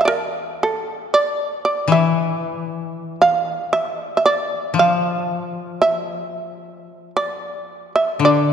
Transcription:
0, 0, Header, 1, 3, 480
1, 0, Start_track
1, 0, Tempo, 1047120
1, 17, Time_signature, 4, 2, 24, 8
1, 1937, Tempo, 1067616
1, 3870, End_track
2, 0, Start_track
2, 0, Title_t, "Shamisen"
2, 0, Program_c, 0, 106
2, 3, Note_on_c, 0, 76, 54
2, 24, Note_on_c, 0, 74, 66
2, 35, Note_on_c, 0, 70, 102
2, 58, Note_off_c, 0, 76, 0
2, 76, Note_off_c, 0, 74, 0
2, 256, Note_off_c, 0, 70, 0
2, 289, Note_on_c, 0, 69, 81
2, 504, Note_off_c, 0, 69, 0
2, 522, Note_on_c, 0, 74, 88
2, 669, Note_off_c, 0, 74, 0
2, 669, Note_on_c, 0, 70, 88
2, 738, Note_off_c, 0, 70, 0
2, 756, Note_on_c, 0, 74, 86
2, 862, Note_off_c, 0, 74, 0
2, 880, Note_on_c, 0, 76, 87
2, 1444, Note_off_c, 0, 76, 0
2, 1474, Note_on_c, 0, 77, 100
2, 1687, Note_off_c, 0, 77, 0
2, 1709, Note_on_c, 0, 76, 105
2, 1833, Note_off_c, 0, 76, 0
2, 1833, Note_on_c, 0, 74, 105
2, 1898, Note_off_c, 0, 74, 0
2, 1912, Note_on_c, 0, 76, 78
2, 1940, Note_off_c, 0, 76, 0
2, 1950, Note_on_c, 0, 74, 104
2, 2166, Note_off_c, 0, 74, 0
2, 2192, Note_on_c, 0, 77, 108
2, 2642, Note_off_c, 0, 77, 0
2, 2652, Note_on_c, 0, 76, 97
2, 3230, Note_off_c, 0, 76, 0
2, 3259, Note_on_c, 0, 74, 91
2, 3598, Note_off_c, 0, 74, 0
2, 3614, Note_on_c, 0, 76, 83
2, 3726, Note_off_c, 0, 76, 0
2, 3746, Note_on_c, 0, 74, 85
2, 3870, Note_off_c, 0, 74, 0
2, 3870, End_track
3, 0, Start_track
3, 0, Title_t, "Koto"
3, 0, Program_c, 1, 107
3, 0, Note_on_c, 1, 52, 59
3, 260, Note_off_c, 1, 52, 0
3, 860, Note_on_c, 1, 52, 70
3, 2167, Note_on_c, 1, 53, 70
3, 2291, Note_off_c, 1, 52, 0
3, 3606, Note_off_c, 1, 53, 0
3, 3721, Note_on_c, 1, 50, 64
3, 3870, Note_off_c, 1, 50, 0
3, 3870, End_track
0, 0, End_of_file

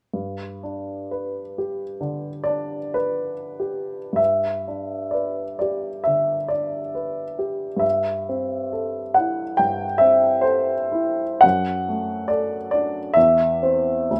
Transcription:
0, 0, Header, 1, 2, 480
1, 0, Start_track
1, 0, Key_signature, 1, "major"
1, 0, Tempo, 986842
1, 62, Time_signature, 4, 2, 24, 8
1, 541, Tempo, 895522
1, 1021, Tempo, 963082
1, 1501, Tempo, 1217039
1, 1981, Tempo, 960000
1, 2461, Tempo, 931677
1, 2941, Tempo, 887574
1, 4381, Tempo, 853485
1, 5341, Tempo, 986842
1, 5821, Tempo, 860832
1, 6781, Tempo, 950872
1, 7306, End_track
2, 0, Start_track
2, 0, Title_t, "Grand piano"
2, 0, Program_c, 0, 0
2, 66, Note_on_c, 0, 43, 28
2, 172, Control_c, 0, 64, 127
2, 308, Note_on_c, 0, 62, 26
2, 542, Note_on_c, 0, 71, 31
2, 689, Note_off_c, 0, 62, 0
2, 793, Note_on_c, 0, 67, 24
2, 926, Note_off_c, 0, 71, 0
2, 1001, Note_off_c, 0, 43, 0
2, 1020, Note_on_c, 0, 50, 32
2, 1160, Note_off_c, 0, 67, 0
2, 1234, Note_on_c, 0, 74, 56
2, 1249, Note_on_c, 0, 62, 37
2, 1396, Note_off_c, 0, 50, 0
2, 1486, Note_on_c, 0, 71, 49
2, 1493, Note_off_c, 0, 74, 0
2, 1494, Note_off_c, 0, 71, 0
2, 1500, Note_on_c, 0, 71, 32
2, 1638, Note_off_c, 0, 62, 0
2, 1748, Note_on_c, 0, 67, 29
2, 1895, Note_off_c, 0, 71, 0
2, 1958, Note_on_c, 0, 43, 30
2, 1970, Note_on_c, 0, 76, 49
2, 1983, Note_off_c, 0, 67, 0
2, 1989, Control_c, 0, 64, 0
2, 2095, Control_c, 0, 64, 127
2, 2226, Note_on_c, 0, 62, 25
2, 2442, Note_on_c, 0, 74, 36
2, 2454, Note_off_c, 0, 76, 0
2, 2454, Note_on_c, 0, 71, 27
2, 2606, Note_off_c, 0, 62, 0
2, 2680, Note_off_c, 0, 74, 0
2, 2688, Note_on_c, 0, 74, 42
2, 2701, Note_on_c, 0, 67, 24
2, 2843, Note_off_c, 0, 71, 0
2, 2905, Note_off_c, 0, 43, 0
2, 2919, Note_on_c, 0, 76, 52
2, 2933, Note_off_c, 0, 74, 0
2, 2934, Note_on_c, 0, 50, 25
2, 3085, Note_off_c, 0, 67, 0
2, 3160, Note_on_c, 0, 74, 46
2, 3170, Note_off_c, 0, 76, 0
2, 3175, Note_on_c, 0, 62, 26
2, 3320, Note_off_c, 0, 50, 0
2, 3410, Note_on_c, 0, 71, 24
2, 3556, Note_off_c, 0, 62, 0
2, 3648, Note_on_c, 0, 67, 25
2, 3794, Note_off_c, 0, 71, 0
2, 3852, Note_on_c, 0, 43, 31
2, 3868, Note_on_c, 0, 76, 51
2, 3883, Note_off_c, 0, 74, 0
2, 3891, Note_off_c, 0, 67, 0
2, 3903, Control_c, 0, 64, 0
2, 3985, Control_c, 0, 64, 127
2, 4136, Note_on_c, 0, 60, 27
2, 4372, Note_on_c, 0, 69, 30
2, 4530, Note_off_c, 0, 60, 0
2, 4607, Note_on_c, 0, 78, 50
2, 4615, Note_off_c, 0, 76, 0
2, 4624, Note_on_c, 0, 64, 28
2, 4768, Note_off_c, 0, 69, 0
2, 4822, Note_off_c, 0, 43, 0
2, 4847, Note_on_c, 0, 79, 60
2, 4856, Note_off_c, 0, 78, 0
2, 4859, Note_on_c, 0, 43, 29
2, 5005, Note_off_c, 0, 64, 0
2, 5077, Note_on_c, 0, 76, 63
2, 5091, Note_off_c, 0, 79, 0
2, 5093, Note_on_c, 0, 60, 29
2, 5321, Note_on_c, 0, 72, 55
2, 5329, Note_off_c, 0, 76, 0
2, 5333, Note_on_c, 0, 69, 33
2, 5472, Note_off_c, 0, 60, 0
2, 5570, Note_on_c, 0, 64, 32
2, 5722, Note_off_c, 0, 69, 0
2, 5798, Note_off_c, 0, 43, 0
2, 5807, Note_on_c, 0, 78, 69
2, 5812, Note_off_c, 0, 72, 0
2, 5818, Note_off_c, 0, 64, 0
2, 5821, Note_on_c, 0, 42, 39
2, 5830, Control_c, 0, 64, 0
2, 5927, Control_c, 0, 64, 127
2, 6072, Note_on_c, 0, 57, 34
2, 6291, Note_on_c, 0, 74, 62
2, 6296, Note_off_c, 0, 78, 0
2, 6306, Note_on_c, 0, 69, 33
2, 6444, Note_off_c, 0, 57, 0
2, 6524, Note_off_c, 0, 74, 0
2, 6532, Note_on_c, 0, 74, 60
2, 6546, Note_on_c, 0, 62, 32
2, 6683, Note_off_c, 0, 69, 0
2, 6758, Note_off_c, 0, 42, 0
2, 6768, Note_on_c, 0, 76, 72
2, 6778, Note_off_c, 0, 74, 0
2, 6784, Note_off_c, 0, 62, 0
2, 6784, Note_on_c, 0, 40, 43
2, 6789, Control_c, 0, 64, 0
2, 6880, Control_c, 0, 64, 127
2, 7017, Note_on_c, 0, 60, 35
2, 7019, Note_on_c, 0, 72, 34
2, 7240, Note_off_c, 0, 60, 0
2, 7241, Note_off_c, 0, 72, 0
2, 7245, Note_off_c, 0, 40, 0
2, 7259, Note_on_c, 0, 38, 35
2, 7268, Control_c, 0, 64, 0
2, 7306, Note_off_c, 0, 38, 0
2, 7306, Note_off_c, 0, 76, 0
2, 7306, End_track
0, 0, End_of_file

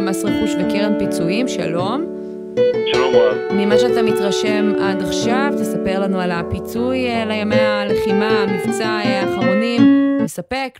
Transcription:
0, 0, Header, 1, 2, 480
1, 0, Start_track
1, 0, Tempo, 762389
1, 1847, Time_signature, 12, 3, 24, 8
1, 6470, End_track
2, 0, Start_track
2, 0, Title_t, "Steel-string acoustic guitar"
2, 0, Program_c, 0, 25
2, 0, Note_on_c, 0, 50, 61
2, 0, Note_on_c, 0, 54, 50
2, 0, Note_on_c, 0, 64, 77
2, 0, Note_on_c, 0, 69, 80
2, 115, Note_off_c, 0, 50, 0
2, 165, Note_off_c, 0, 69, 0
2, 170, Note_on_c, 0, 62, 88
2, 385, Note_on_c, 0, 38, 67
2, 390, Note_off_c, 0, 64, 0
2, 393, Note_on_c, 0, 57, 49
2, 640, Note_off_c, 0, 54, 0
2, 647, Note_on_c, 0, 54, 46
2, 828, Note_off_c, 0, 38, 0
2, 1126, Note_on_c, 0, 50, 63
2, 1559, Note_off_c, 0, 50, 0
2, 1609, Note_off_c, 0, 62, 0
2, 1618, Note_on_c, 0, 71, 89
2, 1720, Note_off_c, 0, 71, 0
2, 1722, Note_on_c, 0, 69, 77
2, 1841, Note_on_c, 0, 38, 68
2, 1849, Note_off_c, 0, 57, 0
2, 1849, Note_on_c, 0, 66, 81
2, 1965, Note_off_c, 0, 69, 0
2, 1971, Note_on_c, 0, 71, 90
2, 2082, Note_off_c, 0, 71, 0
2, 2084, Note_on_c, 0, 69, 77
2, 2195, Note_off_c, 0, 66, 0
2, 2202, Note_on_c, 0, 66, 87
2, 2276, Note_off_c, 0, 38, 0
2, 2326, Note_off_c, 0, 69, 0
2, 2336, Note_on_c, 0, 71, 84
2, 2444, Note_off_c, 0, 71, 0
2, 2446, Note_on_c, 0, 69, 79
2, 2565, Note_off_c, 0, 66, 0
2, 2567, Note_on_c, 0, 50, 58
2, 2575, Note_on_c, 0, 66, 72
2, 2807, Note_off_c, 0, 69, 0
2, 2810, Note_on_c, 0, 62, 83
2, 2999, Note_off_c, 0, 50, 0
2, 3044, Note_off_c, 0, 54, 0
2, 3052, Note_on_c, 0, 54, 42
2, 3280, Note_on_c, 0, 38, 71
2, 3286, Note_off_c, 0, 66, 0
2, 3289, Note_on_c, 0, 57, 48
2, 3515, Note_off_c, 0, 54, 0
2, 3523, Note_on_c, 0, 54, 44
2, 3715, Note_off_c, 0, 38, 0
2, 4002, Note_on_c, 0, 40, 53
2, 4244, Note_off_c, 0, 40, 0
2, 4248, Note_off_c, 0, 62, 0
2, 4253, Note_on_c, 0, 42, 57
2, 4489, Note_off_c, 0, 42, 0
2, 4492, Note_on_c, 0, 43, 54
2, 4724, Note_off_c, 0, 54, 0
2, 4726, Note_on_c, 0, 45, 64
2, 4729, Note_off_c, 0, 43, 0
2, 4735, Note_on_c, 0, 72, 84
2, 4965, Note_off_c, 0, 72, 0
2, 4968, Note_on_c, 0, 69, 79
2, 5092, Note_off_c, 0, 57, 0
2, 5095, Note_on_c, 0, 67, 72
2, 5157, Note_off_c, 0, 45, 0
2, 5206, Note_off_c, 0, 69, 0
2, 5224, Note_on_c, 0, 69, 80
2, 5334, Note_off_c, 0, 69, 0
2, 5337, Note_on_c, 0, 68, 68
2, 5440, Note_on_c, 0, 57, 57
2, 5450, Note_off_c, 0, 67, 0
2, 5451, Note_off_c, 0, 68, 0
2, 5463, Note_on_c, 0, 67, 68
2, 5563, Note_off_c, 0, 67, 0
2, 5565, Note_on_c, 0, 65, 71
2, 5685, Note_off_c, 0, 65, 0
2, 5695, Note_on_c, 0, 60, 77
2, 5801, Note_on_c, 0, 65, 73
2, 5810, Note_off_c, 0, 60, 0
2, 5874, Note_off_c, 0, 57, 0
2, 5923, Note_off_c, 0, 65, 0
2, 5926, Note_on_c, 0, 60, 88
2, 6155, Note_off_c, 0, 60, 0
2, 6157, Note_on_c, 0, 61, 87
2, 6161, Note_on_c, 0, 45, 65
2, 6416, Note_on_c, 0, 57, 41
2, 6470, Note_off_c, 0, 45, 0
2, 6470, Note_off_c, 0, 57, 0
2, 6470, Note_off_c, 0, 61, 0
2, 6470, End_track
0, 0, End_of_file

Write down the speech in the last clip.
מס רכוש וקרן פיצויים, שלום. שלום רב. ממה שאתה מתרשם עד עכשיו, תספר לנו על הפיצוי אה, לימי הלחימה, המבצע אה, האחרונים, מספק,